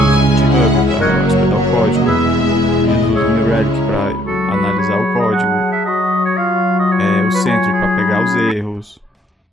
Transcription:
Already playing: cello section C#2, double bass section C#2, timpani C#3, french horn section G#3 E4, viola section G#3 C#4, violin section E4 G#4 G#5, clarinet G#4, oboe C#5, flute E6
0.51 violin section F#5
0.89 violin section E5
1.00 double bass section F#1, cello section F#2, viola section F#3 A#3, french horn section A#3 F#4, violin section F#4 A#4 D#5, clarinet A#4, oboe C#5, flute F#6
1.26 violin section C#5
1.52 viola section F#3 A#3, french horn section A#3 F#4, violin section F#4 A#4 C#5
1.94 violin section D#5
2.05 double bass section E1, cello section E2, viola section G#3 B3, french horn section G#3 E4, violin section E4 G#4 E5, clarinet G#4, oboe B4, flute E6
2.87 violin section D#5
3.14 cello section C#2, double bass section C#2, viola section G#3 C#4, french horn section G#3 E4, violin section E4 G#4 C#5, clarinet G#4, oboe C#5, flute E6
3.71 flute A#5
3.98 flute B5
4.24 french horn section F#3, clarinet F#4, oboe A4, flute C#6
4.52 oboe B4
4.79 clarinet G#4, oboe C#5, flute B5
5.20 oboe D#5
5.32 oboe F#5, flute A5
5.72 oboe E5
5.85 clarinet F#4, oboe D#5, flute C#6
6.26 oboe C#5
6.37 clarinet F4, oboe F5
6.79 oboe D#5
6.92 clarinet F4, oboe C#5, flute C#6
7.35 oboe B4
7.46 oboe C#5, flute G#5
7.73 oboe G#4
7.99 clarinet D#4, flute B5
8.26 clarinet C#4

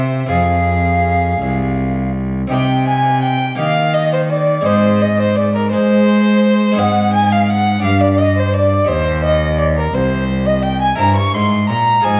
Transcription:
Already playing: harpsichord C3 C4 E4 A#4, cello C3, violin C5, recorder E5
0.26 cello F2, harpsichord F2 C4 F4 G#4, recorder F5
0.31 violin G#4
1.41 cello C2, harpsichord C2
2.48 harpsichord C4 D#4 G4, recorder G5
2.52 cello C3, harpsichord C3, violin G5
2.87 recorder G#5, violin G#5
3.22 recorder G5, violin G5
3.55 cello D#3, harpsichord A#3 D#4 G4, violin F5, recorder F5
3.60 harpsichord D#3
3.94 violin D#5, recorder D#5
4.12 recorder C5, violin C5
4.30 violin D5, recorder D5
4.61 harpsichord G#3 C4 D#4
4.65 cello G#2, harpsichord G#2 G#4, violin C5, recorder C5
5.01 recorder D#5, violin D#5
5.20 recorder C5, violin C5
5.36 violin D5, recorder D5
5.55 violin A#4, recorder A#4
5.71 cello G#3, harpsichord G#3, violin C5, recorder C5
6.72 harpsichord G#3 C4 D#4
6.76 harpsichord G#2 G#4, cello G#2, violin F#5, recorder G5
6.84 recorder F#5
7.13 violin G#5, recorder G#5
7.32 violin F5, recorder F5
7.50 recorder F#5, violin F#5
7.80 harpsichord D4 G4 B4
7.84 cello G2, harpsichord G2, violin F5, recorder F5
8.01 violin D5, recorder D5
8.18 violin D#5, recorder D#5
8.38 violin C5, recorder C5
8.55 violin D5, recorder D5
8.84 harpsichord D#4 G4 C5, violin C5
8.89 harpsichord D#2, cello D#2, recorder C#5
8.94 recorder C5
9.24 violin D#5, recorder E5
9.29 recorder D#5
9.58 violin D5, recorder D5
9.78 violin A#4, recorder A#4
9.94 harpsichord C2, cello C2, violin C5, recorder C5
10.46 violin D#5, recorder D#5
10.63 recorder G5, violin G5
10.81 recorder G#5, violin G#5
10.95 harpsichord E4 A#4 C5, violin A#5, recorder A#5
10.99 cello G2, harpsichord G2
11.16 violin C#6, recorder C#6
11.35 cello G#2, harpsichord G#2, recorder C6, violin C6
11.70 harpsichord A#2, cello A#2, violin A#5, recorder A#5
12.01 harpsichord F4 G#4 C5, violin G#5
12.05 harpsichord G#2, cello G#2, recorder A#5
12.09 recorder G#5

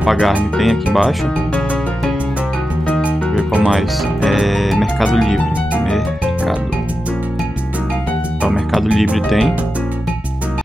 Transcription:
Already playing: grand piano D#3 D#4 F#4
0.01 fingered electric bass D#2, high conga, low timbale, low agogo, maracas
0.19 grand piano D#3 D#4 D#5, high conga, maracas
0.35 high conga, low agogo, claves, maracas
0.52 grand piano F#3 F#4 A#4, high conga, maracas
0.69 high conga, low agogo, maracas
0.86 fingered electric bass F2, grand piano A3 A4 C5, high conga, low conga, low agogo, claves, maracas
1.02 high conga, low conga, maracas
1.19 fingered electric bass C2, grand piano D#3 D#4 D#5, high conga, low agogo, maracas
1.36 fingered electric bass A#1, high conga, low timbale, low agogo, claves, maracas
1.53 grand piano C#3 C#4 C#5, high conga, maracas
1.70 grand piano C#3 C#4 C#5, maracas
1.86 grand piano F3 F4 A#4, high conga, low agogo, maracas
2.03 grand piano C#3 C#4 C#5, high conga, low agogo, claves, maracas
2.20 fingered electric bass C2, high conga, maracas
2.36 grand piano C3 C4 C5, high conga, low agogo, maracas
2.53 grand piano D#3 D#4 F#4, high conga, low agogo, claves, maracas
2.70 fingered electric bass D#2, high conga, low agogo, maracas
2.86 grand piano D#3 D#4 D#5, high conga, maracas
3.04 low agogo, claves, maracas
3.21 grand piano F#3 F#4 A#4, high conga, maracas
3.38 high conga, low agogo, maracas
3.53 fingered electric bass F2, grand piano A3 A4 C5, high conga, low conga, high timbale, low agogo, claves, maracas
3.66 high timbale
3.71 high conga, low conga, maracas
3.77 high timbale
3.87 fingered electric bass C2, grand piano D#3 D#4 D#5, high conga, low agogo, maracas
3.99 low timbale
4.03 fingered electric bass A#1, high conga, low agogo, claves, maracas
4.10 low timbale
4.22 grand piano C#3 C#4 C#5, high conga, low timbale, maracas
4.33 low timbale
4.38 grand piano C#3 F3 A#3, maracas
4.55 grand piano A#5, high conga, low agogo, maracas
4.71 grand piano A5, high conga, low agogo, claves, maracas
4.88 fingered electric bass C2, grand piano F5, high conga, maracas
5.05 grand piano D#3 F#3 A#3 F#5, high conga, low agogo, maracas
5.17 grand piano F5
5.21 high conga, low agogo, claves, maracas
5.29 grand piano F#5
5.37 fingered electric bass D#2, grand piano A5, high conga, low agogo, maracas
5.55 grand piano F#5, high conga, maracas
5.71 grand piano D#3 F#3 A#3 F5, high conga, low agogo, claves, maracas
5.89 grand piano D#5, high conga, maracas
6.05 grand piano C#5, high conga, low agogo, maracas
6.21 fingered electric bass F2, grand piano C5, high conga, low conga, low agogo, claves, maracas
6.39 grand piano D#3 A3 C4, high conga, low conga, maracas
6.55 fingered electric bass C2, high conga, low agogo, maracas
6.72 fingered electric bass A#1, high conga, low timbale, low agogo, claves, maracas
6.89 high conga, maracas
7.06 grand piano F3 A#3 C#4, high conga, maracas
7.23 high conga, low agogo, maracas
7.39 high conga, low agogo, claves, maracas
7.56 fingered electric bass C2, high conga, maracas
7.73 grand piano F#3 A#3 D#4, high conga, low agogo, maracas
7.90 grand piano F5, high conga, low agogo, claves, maracas
8.06 fingered electric bass D#2, grand piano F#5, high conga, low timbale, low agogo, maracas
8.24 high conga, maracas
8.40 grand piano F#3 A#3 D#4, high conga, low agogo, claves, maracas
8.58 high conga, maracas
8.74 high conga, low agogo, maracas
8.91 fingered electric bass F2, high conga, low conga, low agogo, claves, maracas
9.07 grand piano D#3 A3 C4, high conga, high timbale, maracas
9.24 fingered electric bass C2, grand piano D#5, high conga, low timbale, low agogo, maracas
9.41 fingered electric bass A#1, grand piano F5, high conga, low timbale, low agogo, claves, maracas
9.58 high conga, low timbale, maracas
9.74 grand piano F3 A#3 C#4, high conga, maracas
9.91 high conga, low agogo, maracas
10.07 high conga, low agogo, claves, maracas
10.24 fingered electric bass C2, high conga, maracas
10.41 grand piano F#3 A#3 D#4, high conga, low agogo, maracas
10.58 high conga, low agogo, claves

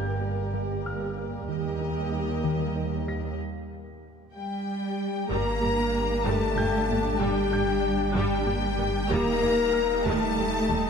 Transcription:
Already playing: double bass section G1, cello section G2, ambient pad G3 G4 A#4 G5, french horn section A#3 G4, viola section A#3 G4, violin section A#4 D5, grand piano G6 A6
0.21 synth arpeggio sound G4
0.54 synth arpeggio sound G3
0.85 synth arpeggio sound G4, grand piano F6
1.17 synth arpeggio sound A#3
1.48 cello section D#2, double bass section D#2, synth arpeggio sound D#3, ambient pad G3 G4 A#4 G5, french horn section A#3 G4, viola section A#3 G4, violin section A#4 D#5
1.81 synth arpeggio sound D#4
2.12 synth arpeggio sound D#4
2.44 synth arpeggio sound D#3
2.76 synth arpeggio sound D#4
3.08 synth arpeggio sound G3, grand piano A#6
4.34 cello section G3, french horn section G4, violin section G5
5.29 sub bass G1, double bass section G2, synth arpeggio sound G3, viola section G3 D4, ambient pad G3 D4 G4 G5, cello section A#3, french horn section A#4, violin section A#5
5.61 double bass section G2, viola section G3, synth arpeggio sound G4
6.24 double bass section G2, synth arpeggio sound G3, viola section G3, cello section A3, french horn section A4, violin section A5
6.56 double bass section G2, synth arpeggio sound A#2, viola section G3, grand piano G5 G6
6.88 double bass section G2, synth arpeggio sound A#2, viola section G3
7.19 double bass section G2, synth arpeggio sound G3, cello section G3, viola section G3, french horn section G4, violin section G5
7.51 double bass section G2, viola section G3, synth arpeggio sound G4, grand piano G6
8.14 double bass section G2, synth arpeggio sound G3, cello section G3, viola section G3, french horn section G4, violin section G5
8.46 double bass section G2, viola section G3, synth arpeggio sound A#3
8.78 double bass section G2, viola section G3, synth arpeggio sound A#3
9.10 sub bass D#1, double bass section D#2, synth arpeggio sound D#3, viola section G3 D#4, ambient pad G3 D#4 G4 G5, cello section A#3, french horn section A#4, violin section A#5
9.41 double bass section D#2, viola section G3, synth arpeggio sound D#4
9.73 grand piano F6
10.05 double bass section D#2, synth arpeggio sound D#3, viola section G3, cello section A3, french horn section A4, violin section A5
10.37 double bass section D#2, synth arpeggio sound G3, viola section G3
10.69 double bass section D#2, synth arpeggio sound G3, viola section G3

